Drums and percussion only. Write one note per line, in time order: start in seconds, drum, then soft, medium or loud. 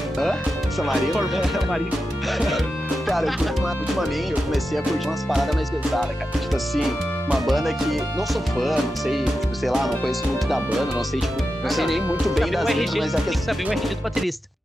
0.14 ride medium
0.45 kick loud
0.45 snare loud
0.45 clap medium
0.45 ride medium
0.63 kick loud
0.63 ride medium
0.95 snare loud
0.95 clap medium
0.95 ride medium
1.13 ride medium
1.44 kick loud
1.44 snare loud
1.44 clap loud
1.44 ride medium
1.60 kick loud
1.60 ride medium
1.92 snare loud
1.92 clap loud
1.92 ride medium
2.10 ride medium
2.41 kick loud
2.41 snare loud
2.41 clap medium
2.41 ride medium
2.59 kick loud
2.59 ride medium
2.90 snare loud
2.90 clap loud
2.90 ride medium
3.09 ride medium
3.39 kick loud
3.39 snare loud
3.39 clap loud
3.39 ride medium
3.56 kick loud
3.56 ride medium
3.88 snare loud
3.88 clap loud
3.88 ride medium
4.05 ride medium
4.37 kick loud
4.37 snare loud
4.37 clap medium
4.37 ride medium
4.54 kick loud
4.54 ride medium
4.86 snare loud
4.86 clap medium
4.86 ride medium
5.03 ride medium
5.35 kick loud
5.35 snare loud
5.35 clap loud
5.35 ride medium
5.52 kick loud
5.52 ride medium
5.84 snare loud
5.84 clap loud
5.84 ride medium
6.03 ride medium
6.33 kick loud
6.33 snare loud
6.33 clap medium
6.33 ride medium
6.51 kick loud
6.51 ride medium
6.82 snare loud
6.82 clap loud
6.82 ride medium
7.01 ride medium
7.32 kick loud
7.32 snare loud
7.32 clap loud
7.32 ride medium
7.49 kick loud
7.49 ride medium
7.80 snare loud
7.80 clap loud
7.80 ride medium
7.98 ride medium
8.29 kick loud
8.29 snare loud
8.29 clap medium
8.29 ride medium
8.46 kick loud
8.46 ride medium
8.77 snare loud
8.77 clap loud
8.77 ride medium
8.96 ride medium
9.27 kick loud
9.27 snare loud
9.27 clap loud
9.27 ride medium
9.43 kick loud
9.43 ride medium
9.74 snare loud
9.74 clap loud
9.74 ride medium
9.92 ride medium
10.24 kick loud
10.24 snare loud
10.24 clap medium
10.24 ride medium
10.41 kick loud
10.41 ride medium
10.73 snare loud
10.73 clap loud
10.73 ride medium
10.91 ride medium
11.22 kick loud
11.22 snare loud
11.22 clap loud
11.22 ride medium
11.38 kick loud
11.38 ride medium
11.70 snare loud
11.70 clap loud
11.70 ride medium
11.88 ride medium
12.20 kick medium
12.20 snare loud
12.20 clap medium
12.20 ride medium
12.37 kick loud
12.37 ride medium
12.68 snare loud
12.68 clap loud
12.68 ride medium
12.87 ride medium
13.17 kick loud
13.17 snare loud
13.17 clap loud
13.17 ride medium
13.35 kick loud
13.35 snare medium
13.51 snare medium
13.66 clap loud
13.76 snare medium
13.84 snare medium
14.16 snare loud
14.16 clap medium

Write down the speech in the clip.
hã? Samarino? Samarino. cara, eu curto uma. Ultimamente, eu comecei a curtir umas paradas mais pesadas, cara. Tipo assim, uma banda que não sou fã, não sei, tipo, sei lá, não conheço muito da banda, não sei, tipo, não ah, sei não, nem muito bem das letras, mas é que. Tem que saber o RG do baterista.